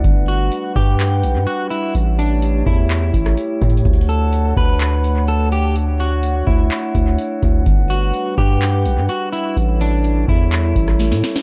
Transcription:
Already playing: glass harmonica D4 F#5
0.04 808-style bass G1, glass harmonica G3 B4, kick, closed hi-hat
0.28 clean electric guitar F#4, closed hi-hat
0.52 closed hi-hat
0.76 808-style bass G2, clean electric guitar G4, kick
1.00 clap, closed hi-hat
1.23 808-style bass B1, closed hi-hat
1.35 808-style bass G2
1.47 clean electric guitar F#4, closed hi-hat
1.70 clean electric guitar E4, closed hi-hat
1.95 808-style bass A1, glass harmonica A3 E4 G4 C#5, closed hi-hat
2.19 clean electric guitar D4, closed hi-hat
2.42 closed hi-hat
2.66 808-style bass E2, clean electric guitar E4, kick
2.90 clap, closed hi-hat
3.14 808-style bass A1, kick, closed hi-hat
3.26 cross-stick
3.37 closed hi-hat
3.62 808-style bass A2, kick, closed hi-hat
3.70 closed hi-hat
3.77 closed hi-hat
3.85 808-style bass D2, glass harmonica D4 F#5, kick, closed hi-hat
3.93 closed hi-hat
4.01 closed hi-hat
4.09 clean electric guitar A4, closed hi-hat
4.33 closed hi-hat
4.57 808-style bass D2, clean electric guitar B4, kick
4.80 clap, closed hi-hat
5.04 closed hi-hat
5.28 clean electric guitar A4, closed hi-hat
5.52 clean electric guitar G4, closed hi-hat
5.76 closed hi-hat
6.00 clean electric guitar F#4, closed hi-hat
6.23 closed hi-hat
6.47 808-style bass D2, clean electric guitar E4, kick
6.71 clap, closed hi-hat
6.95 808-style bass D2, kick, closed hi-hat
7.18 closed hi-hat
7.43 808-style bass D2, kick, closed hi-hat
7.66 808-style bass G1, glass harmonica G3 B4, kick, closed hi-hat
7.90 clean electric guitar F#4, closed hi-hat
8.14 closed hi-hat
8.38 808-style bass G2, clean electric guitar G4, kick
8.62 clap, closed hi-hat
8.85 808-style bass B1, closed hi-hat
8.97 808-style bass G2
9.09 clean electric guitar F#4, closed hi-hat
9.33 clean electric guitar E4, closed hi-hat
9.57 808-style bass A1, glass harmonica E4 A4 C#5, closed hi-hat
9.81 clean electric guitar D4, closed hi-hat
10.04 closed hi-hat
10.28 808-style bass E2, clean electric guitar E4, kick
10.52 clap, closed hi-hat
10.76 808-style bass A1, kick, closed hi-hat
10.88 cross-stick
10.99 snare, closed hi-hat
11.11 808-style bass A2, snare
11.24 snare, closed hi-hat
11.32 closed hi-hat
11.36 snare

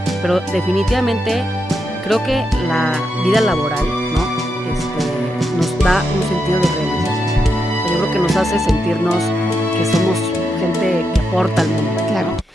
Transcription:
Already playing: cello section G2, grand piano G3 D4, string section G4 B4 D5 A5, violin section G5
0.05 steel-string acoustic guitar G3 B3 D4 A4, grand piano B4, snare, closed hi-hat
0.47 cello section G2, grand piano D4, violin section B5, closed hi-hat
0.87 steel-string acoustic guitar G3 B3 D4 A4, grand piano B4, violin section A5, kick, closed hi-hat
1.29 cello section G2, grand piano D4, violin section G5, closed hi-hat
1.69 cello section A2, steel-string acoustic guitar G3 B3 D4 A4, grand piano D5, violin section G5, snare, closed hi-hat
2.10 cello section A2, grand piano D4, violin section A5, closed hi-hat
2.51 steel-string acoustic guitar B2 F#3 B3 D4 F#4, cello section B2, grand piano B3, string section F#4 B5, violin section B5, kick, closed hi-hat
2.92 steel-string acoustic guitar B3 D4 F#4, grand piano F#4, violin section C#6, closed hi-hat
3.13 cello section B2
3.33 steel-string acoustic guitar F#3 B3 D4 F#4, grand piano B4, snare, closed hi-hat
3.75 cello section B2, grand piano F#4, violin section D6, closed hi-hat
4.15 steel-string acoustic guitar B2 F#3 B3 D4 F#4, grand piano F#5, kick, snare
4.38 snare
4.56 cello section B2, grand piano F#4
4.79 snare
4.97 steel-string acoustic guitar F#3 B3 D4 F#4, grand piano D5, snare
5.38 steel-string acoustic guitar B3 D4 F#4, grand piano F#4, snare
5.61 snare
5.80 cello section D2, grand piano D3, steel-string acoustic guitar D3 F#3 A3 B3 F#4, french horn section D4, string section A4 D5 F#5 B5, violin section D6, kick, crash
6.21 grand piano A3, steel-string acoustic guitar A3 B3 F#4, violin section B5, ride
6.43 cello section D2
6.62 steel-string acoustic guitar F#3 A3 B3 F#4, grand piano F#4, snare, ride
7.04 cello section A2, steel-string acoustic guitar A3 B3 F#4, violin section A5, ride
7.27 snare
7.45 grand piano A4, violin section B5, kick, ride
7.86 cello section D2, steel-string acoustic guitar A3 B3 F#4, grand piano B4, ride
8.28 steel-string acoustic guitar F#3 A3 B3 F#4, violin section A5, snare, ride
8.49 ride
8.68 cello section A2, steel-string acoustic guitar A2 E3 A3 C#4 A4, grand piano A3, french horn section E4, string section C#5 E5 C#6, kick, ride
9.09 cello section A2, grand piano E4, violin section F#5, ride
9.50 steel-string acoustic guitar A3 C#4 A4, grand piano A4, violin section E5, ride
9.72 cello section A2, ride
9.93 steel-string acoustic guitar E3 A3 C#4 A4, snare, ride
10.32 cello section E2, steel-string acoustic guitar A3 C#4 A4, grand piano C#5, string section B5, ride
10.74 grand piano A4, ride
11.15 cello section A2, steel-string acoustic guitar A3 C#4 A4, kick, ride
11.56 steel-string acoustic guitar E3 A3 C#4 A4, french horn section F#4, snare, ride
11.78 ride
11.97 grand piano E4, ride
12.38 cello section G2, grand piano G3, steel-string acoustic guitar G3 B3, french horn section G4, string section D5 G5, kick, ride

